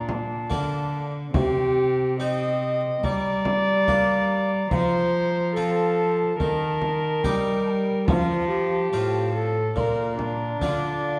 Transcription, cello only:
Already playing: A#2
0.51 D3
1.35 C3
3.04 G3
4.72 F3
6.40 D#3
7.23 G3
8.08 F3
8.93 A2
9.77 A#2
10.62 D3

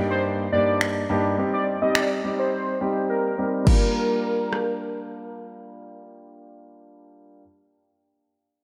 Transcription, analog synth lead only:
0.11 C5
0.52 D5
1.53 D5
1.82 D#5
1.95 D5
2.39 C5
3.10 A#4
3.67 A#4

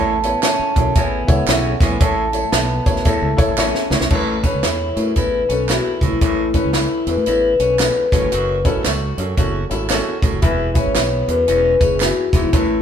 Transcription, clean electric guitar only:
Already playing: A3
0.24 B3
0.43 C#4
0.96 B3
1.48 C#4
1.81 B3
2.00 A3
2.33 A3
2.54 B3
3.06 A3
3.58 C#4
4.11 A3
4.44 C#4
4.64 E4
5.16 E4
5.49 C#4
5.70 E4
6.21 A3
6.55 C#4
6.74 E4
7.27 E4
7.60 C#4
8.13 C#4
8.32 F#4
8.65 E4
8.85 F#4
9.38 F#4
9.71 E4
9.91 F#4
10.43 E4
10.76 C#4
10.95 B3
11.48 C#4
11.80 C#4
12.34 B3
12.54 A3

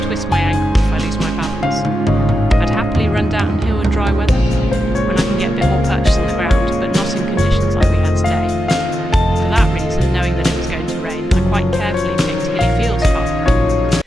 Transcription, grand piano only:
Already playing: G#3 C#4 D#4 C5 C#5 D#5
0.32 G#5
1.63 F5
2.06 G#3 C#4 D#4
2.51 D#5
4.28 C#3 G#3 C4
4.72 C5
4.95 C#5
5.61 C#3 G#3 C4 F5
6.06 D#5
6.49 C#5
7.37 C#5
7.81 D#3 A3 C4 D#5
8.24 F5
8.68 F5
9.12 A5
11.31 F3 F#3 C#4
11.73 C5
11.94 C#5
12.59 F5
13.02 D#5
13.46 F3 F#3 C#4 C#5

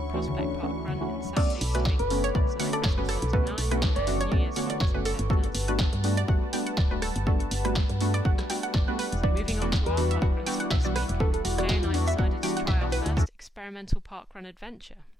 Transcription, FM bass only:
Already playing: D2
1.61 B1
1.99 F#1
2.35 B1
2.84 F#1
3.22 B1
3.58 B1
3.96 F#1
4.32 B1
4.81 F#1
5.19 G1
5.54 G1
5.93 G2
6.28 G1
6.77 D1
7.16 G1
7.51 G1
7.89 G2
8.25 G1
8.74 G1
9.12 E1
9.48 E1
9.86 E2
10.22 E1
10.71 B1
11.09 E1
11.45 E1
11.83 E2
12.18 E1
12.68 B1
13.06 D2

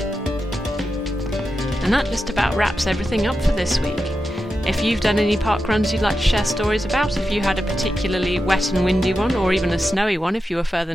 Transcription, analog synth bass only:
0.26 G1
0.66 G1
1.05 G1
1.44 G1
1.84 G1
2.39 D2
2.77 D2
3.18 D2
3.58 D2
3.98 D2
4.51 D2
4.91 D2
5.31 D2
5.71 D2
6.11 D2
6.64 G1
7.03 G1
7.44 G1
7.83 G1
8.22 G1
8.76 C2
9.16 C2
9.56 C2

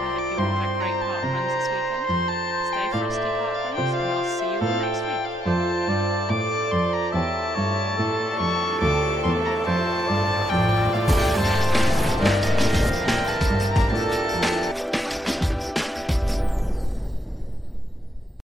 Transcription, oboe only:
Already playing: D5
0.38 C5
2.93 D5
3.78 C5
4.61 A4
5.47 C5
5.89 D5
7.13 E5
7.55 C#5
7.97 A4
9.66 C5
10.08 D5
11.37 C5
12.20 A#4
13.92 A4

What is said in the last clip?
I hope you all had great park runs this weekend. Stay frosty, park runners, and I'll see you all next week.